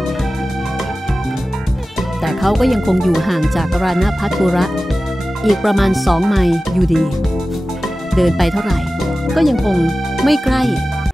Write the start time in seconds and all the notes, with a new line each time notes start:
Already playing: C#2 F3 C#4 D#4 B4 D#5
0.06 cross-stick, closed hi-hat
0.19 C2 G3 C4 E4 A#4 G5, kick, closed hi-hat
0.34 closed hi-hat
0.49 muted clean electric guitar stroke, closed hi-hat, muted conga
0.65 C4 E4 C5, closed hi-hat
0.78 C4 E4 A#4, cross-stick, closed hi-hat, high conga
0.95 muted clean electric guitar stroke, closed hi-hat
1.08 C2 C4 E4 C5, kick, closed hi-hat, low conga
1.24 C3, muted clean electric guitar stroke, closed hi-hat
1.37 C2, muted clean electric guitar stroke, closed hi-hat, muted conga
1.52 C4 E4 A#4, closed hi-hat
1.66 C2, muted clean electric guitar stroke, kick, closed hi-hat, muted conga
1.83 muted clean electric guitar stroke, closed hi-hat
1.96 A#1 E5, muted clean electric guitar stroke, cross-stick, closed hi-hat, high conga
2.12 closed hi-hat
2.25 G3 C4 E4 G4 C5, closed hi-hat, high conga
2.41 F#1, muted clean electric guitar stroke, closed hi-hat
2.54 F1 E3 F3 C4 E4 A4 F5, kick, closed hi-hat
2.70 closed hi-hat
2.85 muted clean electric guitar stroke, closed hi-hat, muted conga
3.00 C4 E4 A4 D5, closed hi-hat
3.13 C4 E4 A4 C5, cross-stick, closed hi-hat, high conga
3.30 muted clean electric guitar stroke, closed hi-hat
3.42 C2 C4 E4 C5, kick, closed hi-hat
3.59 F2, muted clean electric guitar stroke, closed hi-hat, low conga
3.72 F5, muted clean electric guitar stroke, kick, closed hi-hat, muted conga
3.88 C4 E4 A4, muted fingered electric bass stroke, closed hi-hat
4.01 D2, kick, closed hi-hat, muted conga, low conga
4.18 muted clean electric guitar stroke, closed hi-hat
4.31 C#2 F3 C#4 D#4 F4 B4, cross-stick, closed hi-hat, high conga
4.47 muted clean electric guitar stroke, closed hi-hat
4.59 F3 C#4 D#4 F4 G#4 B4 D#5, closed hi-hat, high conga
4.76 muted clean electric guitar stroke, cross-stick, closed hi-hat
4.89 C2 G3 C4 E4 A#4 E5, kick, closed hi-hat
5.06 closed hi-hat
5.19 F5, muted clean electric guitar stroke, closed hi-hat, muted conga
5.35 C4 E4 C5, closed hi-hat
5.48 C4 E4 A#4 G5, cross-stick, closed hi-hat, high conga
5.65 muted clean electric guitar stroke, closed hi-hat
5.77 A#2 C4 E4 C5, kick, closed hi-hat, low conga
5.93 C3, muted clean electric guitar stroke, closed hi-hat
6.07 muted clean electric guitar stroke, kick, closed hi-hat, muted conga
6.22 C4 E4 A#4, closed hi-hat
6.36 muted clean electric guitar stroke, kick, closed hi-hat, muted conga
6.52 muted clean electric guitar stroke, closed hi-hat
6.65 C2 C4 E4 A#4, cross-stick, closed hi-hat, high conga
6.81 muted clean electric guitar stroke, kick, closed hi-hat
6.93 G3 C4 E4 C5, closed hi-hat, high conga
7.11 F#1, muted clean electric guitar stroke, cross-stick, closed hi-hat
7.23 F1 F3 C4 E4 A4, kick, closed hi-hat
7.39 closed hi-hat
7.53 muted clean electric guitar stroke, closed hi-hat, muted conga
7.69 C4 E4 A4, closed hi-hat
7.83 C4 E4 A4 E5, cross-stick, closed hi-hat, high conga
7.98 muted clean electric guitar stroke, closed hi-hat
8.11 C2 C4 E4 C5, kick, closed hi-hat
8.27 F2, muted clean electric guitar stroke, closed hi-hat, low conga
8.40 F5, muted clean electric guitar stroke, kick, closed hi-hat, muted conga
8.56 C4 E4 A4, muted fingered electric bass stroke, closed hi-hat
8.70 E2, kick, closed hi-hat, muted conga, low conga
8.86 muted clean electric guitar stroke, closed hi-hat
8.98 C#2 F3 B3 C#4 D#4 B4, cross-stick, closed hi-hat, high conga
9.15 muted clean electric guitar stroke, closed hi-hat
9.27 F3 B3 C#4 D#4 B4, closed hi-hat, high conga
9.31 G#5
9.45 muted clean electric guitar stroke, cross-stick, closed hi-hat
9.54 G3 C4 F#5
9.58 C2 A#3 E4 A#4 G5, kick, closed hi-hat, muted conga
9.74 closed hi-hat
9.88 muted clean electric guitar stroke, closed hi-hat, muted conga
10.04 G3 A#3 G4, closed hi-hat
10.18 G3 A#3 E4, cross-stick, closed hi-hat, high conga
10.33 muted clean electric guitar stroke, closed hi-hat
10.47 A#2 G3 A#3 G4, kick, closed hi-hat, low conga
10.63 C3, muted clean electric guitar stroke, closed hi-hat
10.76 D2, muted clean electric guitar stroke, closed hi-hat, muted conga
10.92 G3 A#3 E4, closed hi-hat
11.05 C2, kick, closed hi-hat, muted conga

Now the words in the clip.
แต่เขาก็ยังคงอยู่ห่างจากราณพัทปุระอีกประมาณสองไมล์อยู่ดีเดินไปเท่าไหร่ก็ยังคงไม่ใกล้